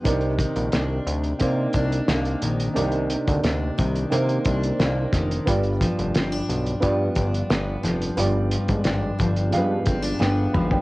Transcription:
<<
  \new Staff \with { instrumentName = "Upright piano" } { \time 4/4 \key c \minor \tempo 4 = 89 << { r1 | r1 | r1 | r2. g''8 b''16 g''16 | } \\ { <c' ees' bes' d''>4. r8 <c' ees' bes' d''>4. r8 | <c' d' ees' bes' d''>4. r8 <c' ees' bes' c''>4. r8 | <b f' g' d''>4. r8 <b f' g' d''>4. r8 | <b f' g' d''>4. r8 <aes b f' g' f''>4. r8 | } >> }
  \new Staff \with { instrumentName = "Steel-string acoustic guitar" } { \time 4/4 \key c \minor c8 ees8 d'4 bes8 d'8 bes8 ees8 | c4 d'8 ees8 bes8 d'8 bes8 ees8 | g,8 f8 c'16 d'16 f8 b8 d'8 b8 f8 | g,8 f8 d'8 f8 b8 c'16 d'16 b8 f8 | }
  \new Staff \with { instrumentName = "Analog synth bass" } { \clef bass \time 4/4 \key c \minor c,8. bes,,16 c,8 d,8 c8 c,8 c,8 bes,,8 | c,8. d,16 d,8 c,8 c8 c,8 c,8 f,,8 | g,,8. f,,16 g,,8 b,,8 g,8 g,,8 g,,8 f,,8 | g,,8. aes,,16 aes,,8 g,,8 g,8 g,,8 g,,8 aes,,8 | }
  \new DrumStaff \with { instrumentName = "Drums" } \drummode { \time 4/4 <hh bd>16 hh16 <hh bd>16 hh16 <hh sn>8 hh16 hh16 <hh bd>8 <hh bd>16 hh16 <hh sn>16 hh16 hh16 hh16 | hh16 hh16 hh16 <hh bd>16 <hh sn>8 <hh bd>16 hh16 hh16 hh16 <hh bd>16 hh16 <hh sn>8 <hh bd sn>16 hh16 | <hh bd>16 hh16 <hh bd>16 hh16 <hh sn>16 hh16 hh16 hh16 <hh bd>8 <hh bd>16 hh16 <hh sn>8 <hh sn>16 hh16 | hh8 hh16 <hh bd>16 <hh sn>8 <hh bd>16 hh16 hh8 <hh bd>16 hh16 sn8 toml16 tomfh16 | }
>>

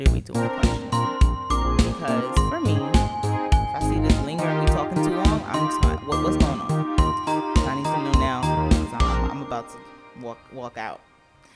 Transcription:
<<
  \new Staff \with { instrumentName = "Synth bell" } { \time 4/4 \key bes \mixolydian \tempo 4 = 104 r4. c'''4 d'''4. | c'''4 aes''4 aes''4. r8 | r4. c'''4 d'''4. | c'''8 bes''8 c'''8 bes''8 c'''8 bes''4 d'''8 |
r1 | }
  \new Staff \with { instrumentName = "Analog polysynth" } { \time 4/4 \key bes \mixolydian r8 <c' d' bes'>16 <c' d' bes'>8 r16 <c' d' bes'>8 r8 <c' d' bes'>16 <c' d' aes'>8 r16 <c' d' bes'>16 <c' d' f'>16 | r8 <c' ees' aes'>16 <c' ees' aes'>8 r16 <c' ees' aes'>8 r8 <c' ees' aes'>16 <c' ees' f'>8 r16 <ees' f' g'>8~ | <ees' f' g'>16 r16 <ees' f' g'>16 <ees' f' g'>8 r16 <ees' f' g'>8 r8 <ees' f' g'>16 <ees' f' g'>8 r16 <ees' f' g'>16 <ees' f' g'>16~ | <ees' f' g'>16 r16 <ees' f' g'>16 <ees' f' g'>8 r16 <ees' f' g'>8 r8 <ees' f' g'>16 <ees' f' g'>8 r16 <c' d' bes'>8 |
r1 | }
  \new Staff \with { instrumentName = "Analog synth bass" } { \clef bass \time 4/4 \key bes \mixolydian bes,,16 r16 bes,16 r16 bes,,16 r16 bes,16 r16 bes,,16 r16 bes,,16 bes,,16 bes,,16 r16 bes,16 r16 | aes,,16 r16 aes,16 r16 aes,,16 r16 aes,16 r16 aes,,16 r16 aes,,16 aes,,16 aes,,16 r16 ees8~ | ees16 r16 ees16 r16 ees,16 r16 ees16 r16 ees,16 r16 ees,16 ees,16 ees,16 r16 ees16 r16 | ees,16 r16 ees16 r16 ees,16 r16 ees16 r16 ees,16 r16 ees,16 ees,16 ees,16 r16 bes,,8 |
r1 | }
  \new DrumStaff \with { instrumentName = "Drums" } \drummode { \time 4/4 <hh bd>8 hh8 <hh bd sn>8 hh8 <hh bd>8 hh8 <hh bd sn>8 hh8 | <hh bd>8 hh8 <hh bd sn>8 hh8 <hh bd>8 hh8 <hh bd sn>8 hh8 | <hh bd>8 hh8 <hh bd sn>8 hh8 <hh bd>8 hh8 <hh bd sn>8 hh8 | <hh bd>8 hh8 <hh bd sn>8 hh8 <hh bd>8 hh8 <hh bd sn>8 <cymc bd>8 |
r4 r4 r4 r4 | }
>>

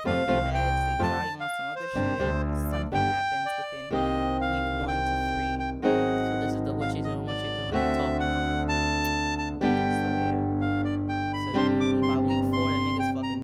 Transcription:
<<
  \new Staff \with { instrumentName = "Bandoneon" } { \time 4/4 \key c \minor \tempo 4 = 125 f''4 g''4 a''8. f''8. c''8~ | c''4 r8 d''8 g''4 d''4 | ees''4 f''4 g''4. g''8 | ges''4. r8 f''8 ees''8 d''4 |
e''4 fis''4 a''4. a''8 | g''4. r8 f''8 d''8 g''8 b''8 | c'''8 d'''8 c'''8 bes''8 c'''4 g''8 bes''8 | }
  \new Staff \with { instrumentName = "Nylon-string guitar" } { \time 4/4 \key c \minor <c f a c' f'>8 <c f a c' f'>8 r4 <c f a c' f'>8 r4. | <c g c' d' g'>8 <c g c' d' g'>8 r4 <d g b d' g'>8 r4. | <c ees bes c' g'>1 | <ees ges c' ees' aes'>1 |
<d a c' fis'>1 | <d g b d' g'>1 | <c g c' d' g'>1 | }
  \new Staff \with { instrumentName = "Double bass" } { \clef bass \time 4/4 \key c \minor f,8 c,4. f,8 r4. | g,,8 d,4. g,,8 r4. | c,1 | aes,,1 |
d,1 | g,,1 | g,,1 | }
>>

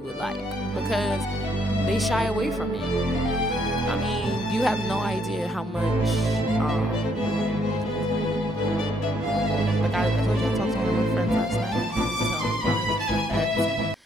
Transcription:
<<
  \new Staff \with { instrumentName = "Violin section" } { \time 6/8 \key a \dorian \tempo 4. = 87 d''8. fis''16 g''8 a''8. g''16 fis''8 | e''2~ e''8 r8 | \key a \minor d''8. f''16 g''8 gis''8. e''16 gis''8 | a''2~ a''8 r8 |
c''8 d''8 e''8 f''8 e''8 d''16 c''16 | e''8. b'16 c''8 b'4. | b'8 d''8 e''8 f''8 e''8 d''16 c''16 | e''8. c''16 d''8 c''4. |
f''8. g''16 a''8 d'''4 c'''8 | b''8. a''16 gis''8 e''4. | }
  \new Staff \with { instrumentName = "Violin section" } { \time 6/8 \key a \dorian d''8. fis''16 g''8 a''8. g''16 fis''8 | e''2~ e''8 r8 | \key a \minor d''8. f''16 g''8 gis''8. e''16 gis''8 | a''2~ a''8 r8 |
<e' c''>16 <c' a'>16 <e' c''>16 <c' a'>16 <e' c''>16 <c' a'>16 <e' c''>16 <c' a'>16 <e' c''>16 <c' a'>16 <e' c''>16 <c' a'>16 | <gis' b'>16 <e' gis'>16 <gis' b'>16 <e' gis'>16 <gis' b'>16 <e' gis'>16 <gis' b'>16 <e' gis'>16 <gis' b'>16 <e' gis'>16 <gis' b'>16 <e' gis'>16 | <gis' b'>16 <e' gis'>16 <gis' b'>16 <e' gis'>16 <gis' b'>16 <e' gis'>16 <gis' b'>16 <e' gis'>16 <gis' b'>16 <e' gis'>16 <gis' b'>16 <e' gis'>16 | <c' a'>16 <e' c''>16 <c' a'>16 <e' c''>16 <c' a'>16 <e' c''>16 <c' a'>16 <e' c''>16 <c' a'>16 <e' c''>16 <c' a'>16 <e' c''>16 |
<d' b'>8 <d' b'>8 <d' b'>8 <d' b'>8 <d' b'>8 <d' b'>8 | <e' b'>8 <e' b'>8 <e' b'>8 <e' b'>8 <e' b'>8 <e' b'>8 | }
  \new Staff \with { instrumentName = "Viola section" } { \time 6/8 \key a \dorian << { b'2.~ | b'4. a'4.~ | \key a \minor a'4. b'4. | a'2~ a'8 r8 |
a16 c'16 a16 c'16 a16 c'16 a16 c'16 a16 c'16 a16 c'16 | b16 gis16 b16 gis16 b16 gis16 b16 gis16 b16 gis16 b16 gis16 | d'16 b16 d'16 b16 d'16 b16 d'16 b16 d'16 b16 d'16 b16 | c'16 a16 c'16 a16 c'16 a16 c'16 a16 c'16 a16 c'16 a16 |
b8 b8 b8 b8 b8 b8 | b8 b8 b8 b8 b8 b8 | } \\ { d16 g16 b16 d'16 b16 g16 d16 g16 b16 d'16 b16 g16 | e16 g16 a16 cis'16 a16 g16 e16 g16 a16 cis'16 a16 g16 | d16 f16 a16 d'16 a16 f16 e16 gis16 b16 d'16 b16 gis16 | c16 e16 a16 c'16 a16 e16 c16 e16 a16 c'16 a16 e16 |
a16 e16 a16 e16 a16 e16 a16 e16 a16 e16 a16 e16 | gis16 e16 gis16 e16 gis16 e16 gis16 e16 gis16 e16 gis16 e16 | d16 e16 d16 e16 d16 e16 d16 e16 d16 e16 d16 e16 | a16 e16 a16 e16 a16 e16 a16 e16 a16 e16 a16 e16 |
f8 f8 f8 f8 f8 f8 | e8 e8 e8 e8 e8 e8 | } >> }
  \new Staff \with { instrumentName = "Cello section" } { \clef bass \time 6/8 \key a \dorian g,2.~ | g,2. | \key a \minor f,4. e,4. | a,2~ a,8 r8 |
a,4. a,4. | gis,4. gis,4. | gis,4. gis,4. | a,4. a,4. |
a,8 a,8 a,8 a,8 a,8 a,8 | gis,8 gis,8 gis,8 gis,8 gis,8 gis,8 | }
  \new Staff \with { instrumentName = "Double bass section" } { \clef bass \time 6/8 \key a \dorian g,,2.~ | g,,2. | \key a \minor f,,4. e,,4. | a,,2~ a,,8 r8 |
a,,4. a,,4. | gis,,4. gis,,4. | gis,,4. gis,,4. | a,,4. a,,4. |
a,,8 a,,8 a,,8 a,,8 a,,8 a,,8 | gis,,8 gis,,8 gis,,8 gis,,8 gis,,8 gis,,8 | }
>>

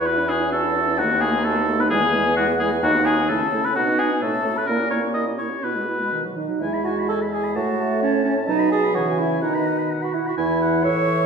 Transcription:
<<
  \new Staff \with { instrumentName = "Flute" } { \time 2/4 \key e \major \tempo 4 = 129 b''8 gis''8 a''4 | fis''8 gis''8 a''8. b''16 | gis''4 fis''8 gis''8 | fis''8 gis''8 a''8. b''16 |
fis''8 gis''8 a''8. b''16 | ais''8 cis'''8 dis'''8 cis'''8 | b''4. dis''8 | e''8 fis''8 a''8 gis''8 |
fis''4 cis''8 cis''8 | dis''8 gis''8 fis''8 e''8 | dis''4 r16 fis''16 e''16 fis''16 | e''4 cis'''4 | }
  \new Staff \with { instrumentName = "Oboe" } { \time 2/4 \key e \major b'8 gis'8 a'4 | fis'8 gis'8 a'8. b'16 | gis'4 fis'8 gis'8 | fis'8 gis'8 a'8. b'16 |
fis'8 gis'8 a'8. b'16 | ais'8 cis''8 dis''8 cis''8 | b'4. r8 | gis''16 b''16 gis''16 b''16 gis''16 b''16 gis''16 b''16 |
a''16 a''16 a''16 a''16 a''16 a''16 a''16 a''16 | a''16 b''16 a''16 b''16 gis''16 gis''16 gis''16 gis''16 | fis''16 b''16 fis''16 b''16 fis''16 b''16 fis''16 b''16 | gis''8 fis''8 e''4 | }
  \new Staff \with { instrumentName = "Clarinet" } { \time 2/4 \key e \major fis'16 e'16 fis'16 e'16 fis'16 e'16 fis'16 e'16 | fis'16 dis'16 fis'16 dis'16 fis'16 dis'16 fis'16 dis'16 | e'16 gis'16 e'16 gis'16 e'16 gis'16 e'16 gis'16 | fis'16 dis'16 fis'16 dis'16 e'16 a'16 e'16 a'16 |
dis'16 b16 dis'16 b16 fis'16 a'16 fis'16 a'16 | e'16 g'16 e'16 g'16 e'16 g'16 e'16 g'16 | e'16 gis'16 e'16 gis'16 dis'16 fis'16 dis'8 | e'8 fis'8 a'8 gis'8 |
fis'4 cis'8 cis'8 | dis'8 gis'8 fis'8 e'8 | dis'4 r16 fis'16 e'16 fis'16 | e'4 cis''4 | }
  \new Staff \with { instrumentName = "French horn" } { \time 2/4 \key e \major e'16 cis'16 e'16 cis'16 e'16 cis'16 e'16 cis'16 | a16 b16 a16 b16 a16 b16 a16 b16 | gis16 b16 gis16 b16 gis16 b16 gis16 b16 | dis'16 b16 dis'16 b16 a16 cis'16 a16 cis'16 |
b16 dis'16 b16 dis'16 a16 cis'16 a16 cis'16 | ais16 cis'16 ais16 cis'16 ais16 cis'16 ais16 cis'16 | b16 gis16 b16 gis16 dis16 fis16 dis16 fis16 | gis2 |
a2 | fis4 e4 | dis4. r8 | e2 | }
  \new Staff \with { instrumentName = "Bassoon" } { \clef bass \time 2/4 \key e \major e,2 | dis,2 | e,2 | dis,4 cis4 |
b,4 a,4 | ais,4. r8 | b,4. r8 | e,2 |
a,2 | b,4 cis4 | b,4. r8 | e,4 a,4 | }
>>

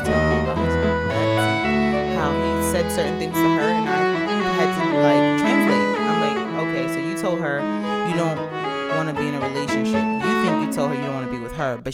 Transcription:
<<
  \new Staff \with { instrumentName = "Violin" } { \time 2/4 \key e \mixolydian \tempo 4 = 112 dis''8. c''16 b'4 | cis''8 fis''8 e''8 d''16 cis''16 | b'4. r8 | e''8 a''8 fis''8 e''16 gis''16 |
fis''8. e''16 d''4 | e''8 b''8 gis''8. fis''16 | e''4. r8 | \key fis \dorian dis''8 gis''8 e''8 dis''16 fis''16 |
gis''8 cis'''8 a''8 gis''16 b''16 | e''8 a''8 fis''8 dis''16 cis''16 | b'4 r4 | }
  \new Staff \with { instrumentName = "Violin" } { \time 2/4 \key e \mixolydian fis'8 fis'8 e'8 e'8 | e'4 fis'4 | e'4 gis'8 fis'8 | e'8 a'8 fis'8 e'16 gis'16 |
fis'8. e'16 d'4 | r8 d''8 r8 cis''8 | r8 cis''8 r8 b'8 | \key fis \dorian r8 b'8 r8 b'8 |
r8 e''8 r8 dis''8 | r8 cis''8 r8 cis''8 | r8 e''8 r8 dis''8 | }
  \new Staff \with { instrumentName = "Cello" } { \time 2/4 \key e \mixolydian dis,4 e,4 | a,4 d,4 | e,4. r8 | e'8 a'8 fis'8 e'16 gis'16 |
fis'8. e'16 d'4 | e'8 b'8 gis'8. fis'16 | e'4. r8 | \key fis \dorian dis'8 gis'8 e'8 dis'16 fis'16 |
gis'8 cis''8 a'8 gis'16 b'16 | e'8 a'8 fis'8 dis'16 cis'16 | b4 r4 | }
  \new Staff \with { instrumentName = "Viola" } { \clef bass \time 2/4 \key e \mixolydian a8 a8 gis8 gis8 | a4 a4 | gis4. r8 | e8 a8 fis8 e16 gis16 |
fis8. e16 d4 | gis4 a4 | e4 e4 | \key fis \dorian gis4 dis4 |
cis'4 b4 | a4 a4 | b4 b4 | }
>>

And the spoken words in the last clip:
telling me about his ex and how he said certain things to her, and I had to like translate. I'm like, okay, so you told her you don't want to be in a relationship. You think you told her you don't want to be with her, but